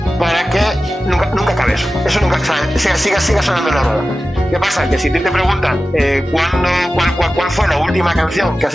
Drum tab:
HH |x-xx-xxxxxxx-xxx|x-xx-xoxx-xx-xox|xxxx--xxx-xx-xox|x-xx-xxxx-xx-xox|
SD |----o-------o---|----o-------o---|----o--o----o---|----o-------o---|
BD |o---o---o---o---|o---o---o---o---|o---oo--o---o---|o---oo--o---o---|